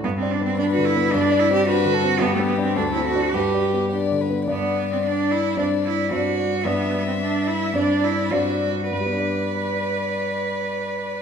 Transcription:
X:1
M:2/4
L:1/16
Q:1/4=108
K:G
V:1 name="Violin"
z4 B4 | d4 B2 A2 | G4 A4 | B4 d2 B2 |
d8 | d8 | e8 | d4 d2 z2 |
d8- | d8 |]
V:2 name="Cello"
B, C D C D F E2 | D2 E G F4 | B, A, B, C D E F2 | G4 z4 |
B,3 C D2 E2 | D2 E2 F4 | B,3 C D2 E2 | D2 E2 F4 |
B8- | B8 |]
V:3 name="Grand piano"
(3G,,2 d2 B,2 (3D2 D,2 B,2 | (3G,,2 d2 C2 (3D2 D,2 C2 | (3G,,2 B,2 [Dd]2 (3D,,2 C2 [Dd]2 | (3G,,2 d2 B,2 (3D2 D,2 B,2 |
[G,,B,Dd]8 | [G,,CDd]4 [G,,CDd]4 | [G,,B,Dd]8 | [G,,CDd]4 [G,,CDd]4 |
[G,,G,B,Dd]8- | [G,,G,B,Dd]8 |]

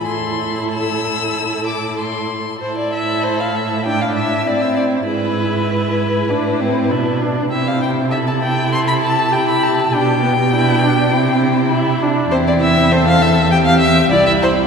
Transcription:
X:1
M:4/4
L:1/16
Q:1/4=99
K:Am
V:1 name="Violin"
A12- A2 z2 | c d e2 c f e2 g f e2 d e d2 | B12- B2 z2 | e f g2 e a g2 c' b a2 g b a2 |
g12- g2 z2 | [K:C] c d e2 c f e2 g f e2 d e c2 |]
V:2 name="Violin"
c'4 e'6 d'2 c'4 | A8 E4 E4 | ^G4 G4 E4 D4 | E4 A8 G4 |
G4 D4 E8 | [K:C] E4 A4 G4 G4 |]
V:3 name="Viola"
E12- E2 z2 | E8 D4 C4 | E8 D2 C2 E2 D2 | C4 E8 E4 |
D2 B,2 E2 D2 C4 E2 D2 | [K:C] C8 C4 E4 |]
V:4 name="Cello" clef=bass
A,,12- A,,2 z2 | A,,16 | ^G,,8 A,,4 B,,4 | C,16 |
B,,8 C,8 | [K:C] E,,12 C,,4 |]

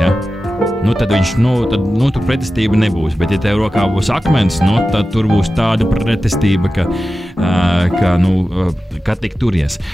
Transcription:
X:1
M:4/4
L:1/8
Q:"Swing" 1/4=115
K:F
V:1 name="Grand piano"
c F A d e2 z2 | z6 f2 | g g f2 g3 z | z6 f2 |]
V:2 name="Grand piano"
G,,2 [G,B,F] z C,,2 [B,CDE] z | F,,2 [F,G,A,E] z C,,2 [F,G,A,E] z | E,,2 [E,G,D] z A,,,2 [G,A,B,^C] z | D,,2 [F,CDE] z [A,,,A,,]2 [F,CDE] z |]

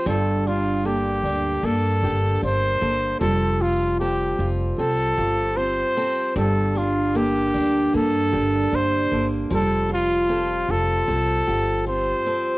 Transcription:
X:1
M:4/4
L:1/8
Q:"Swing 16ths" 1/4=76
K:Gm
V:1 name="Trumpet"
A F G2 A2 c2 | A F G z A2 c2 | A F G2 A2 c z | A F2 A3 c2 |]
V:2 name="Nylon-string guitar"
G, D A D A D B, A | G, F A F A F C A | G, D A D A D B, A | G, F A F A F C A |]
V:3 name="Steel-string acoustic guitar"
G,, D B, D B, G D B, | F, F C F C G F C | G,, D B, D B, G D B, | F, F C F C G F C |]
V:4 name="Upright bass" clef=bass
G,,,3 D,, G,, G,,, G,,, G,,, | F,,,3 F,,, C,, G,,,2 z | G,,,3 D,, G,, G,,, G,,, G,,, | F,,,3 F,,, C,, G,,,2 z |]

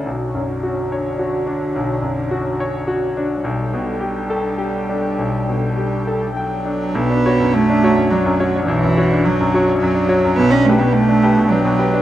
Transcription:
X:1
M:3/4
L:1/16
Q:1/4=106
K:Bm
V:1 name="Analog synth pad"
[DFc]12- | [DFc]12 | [DAg]12- | [DAg]12 |
[DFc]12- | [DFc]12 | [DBg]12 |]
V:2 name="Grand piano"
B,,,2 F,,2 F2 c2 F2 D2 | B,,,2 F,,2 F2 c2 F2 D2 | B,,,2 B,,2 G2 A2 G2 D2 | B,,,2 B,,2 G2 A2 g2 D2 |
B,,, D [Fc] F,,2 D [Fc] F,, D F,, [Fc] D | B,,, F,, [Fc] D2 F,, [Fc] D F,, D [Fc] F,, | B,,, D [GB] B,,2 D [GB] B,, D B,, [GB] D |]
V:3 name="Cello" clef=bass
D,12- | D,12 | G,12- | G,8 F,4 |
B,4 A,4 F,4 | E,4 F,4 F,4 | B, C A, B, A,4 F,4 |]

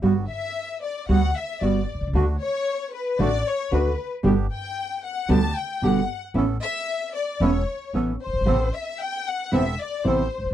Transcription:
X:1
M:4/4
L:1/16
Q:1/4=114
K:Glyd
V:1 name="Violin section"
z2 e4 d2 f2 e2 d3 z | z2 c4 B2 d2 c2 B3 z | z2 g4 f2 a2 g2 f3 z | z2 e4 d2 c4 z2 =c2- |
=c2 e2 g2 f2 e2 d2 c3 z |]
V:2 name="Bandoneon"
[G,B,F]2 z6 [G,B,F]2 z2 [G,B,F]2 z2 | [A,DF]2 z6 [A,DF]2 z2 [A,DF]2 z2 | [B,DG]2 z6 [B,DG]2 z2 [B,DG]2 z2 | [B,CA]2 z6 [B,CA]2 z2 [B,CA]2 z2 |
[B,=CA]2 z6 [B,CA]2 z2 [B,CA]2 z2 |]
V:3 name="Nylon-string guitar"
[G,B,F]2 z6 [G,B,F]2 z2 [G,B,F]2 z2 | [D,A,DF]2 z6 [D,A,DF]2 z2 [D,A,DF]2 z2 | [B,,D,G,B,G]2 z6 [B,,D,G,B,G]2 z2 [B,,D,G,B,G]2 z2 | [E,B,CE]2 z6 [E,B,CE]2 z2 [E,B,CE]2 z2 |
[=C,E,B,=CE]2 z6 [C,E,B,CE]2 z2 [C,E,B,CE]2 z2 |]
V:4 name="Upright bass" clef=bass
G,,,3/2 z6 z/2 D,,3/2 z2 z/2 G,,,3/2 z B,,,/2 =C,,/2 ^C,,/2 | D,,3/2 z6 z/2 A,,,3/2 z2 z/2 D,,3/2 z2 z/2 | G,,,3/2 z6 z/2 D,,3/2 z2 z/2 G,,,3/2 z2 z/2 | A,,,3/2 z6 z/2 E,,,3/2 z2 z/2 A,,,3/2 z F,,,/2 G,,,/2 ^G,,,/2 |
A,,,3/2 z6 z/2 E,,,3/2 z2 z/2 A,,,3/2 z ^G,,,/2 A,,,/2 z/2 |]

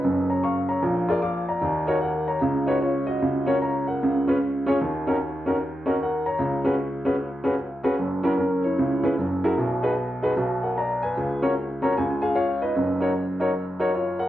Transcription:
X:1
M:4/4
L:1/8
Q:"Swing" 1/4=151
K:F#
V:1 name="Upright piano"
[DB] [ca] [ec'] [ca]2 [EGA=d] [e=d'] [da]- | [=da] [^DFAc] [Af] [ca]2 [DFBc] [Ec] [F^d]- | [Fd] [CFAc] [ca] [Af]2 [CEGB] z [CEGc] | z [CDFA] z [CDFA] z [CDFA] [Af] [ca]- |
[ca] [CFGB] z [CFGB] z [CFGB] z [CFGB] | z [C=EFA] [CA] [Ec]2 [CEGB] z [EFGA] | z [DFGB] z [DFGB] z [Af] [=da] [Bg]- | [Bg] [CFAc] z [CFAca] g [Geg] [Ece] [DBd]- |
[DBd] [DFAc] z [DFAc] z [DFAc] [Ec] [Af] |]
V:2 name="Upright piano" clef=bass
[F,,,F,,]4 [A,,,A,,]4 | [D,,D,]4 [C,,C,]4 | [C,,C,]4 [C,,C,]4 | [D,,D,]8 |
[C,,C,]8 | [F,,,F,,]4 [C,,C,]2 [F,,,F,,]2 | [B,,,B,,]4 [B,,,B,,]4 | [C,,C,]4 [C,,C,]4 |
[F,,,F,,]8 |]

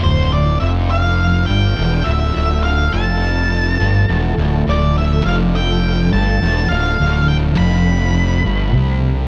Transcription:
X:1
M:4/4
L:1/8
Q:1/4=103
K:Ddor
V:1 name="Lead electric guitar"
c d e f2 g2 e- | e f a4- a z | d e f g2 a2 f- | f g b4- b z |]
V:2 name="String section"
[F,A,DFA]8- | [F,A,DFA]8- | [F,A,DFA]8- | [F,A,DFA]8 |]
V:3 name="Overdriven electric guitar" clef=bass
D,,2 F,,3 G,, E,, D,, | D,,2 F,,3 G,, E,, D,, | D,,2 F,,3 G,, E,, D,, | D,,2 F,,3 G,, C,2 |]
V:4 name="Fingered electric bass" clef=bass
D,,,2 F,,,3 G,,, E,,, D,,, | D,,,2 F,,,3 G,,, E,,, D,,, | D,,,2 F,,,3 G,,, E,,, D,,, | D,,,2 F,,,3 G,,, C,,2 |]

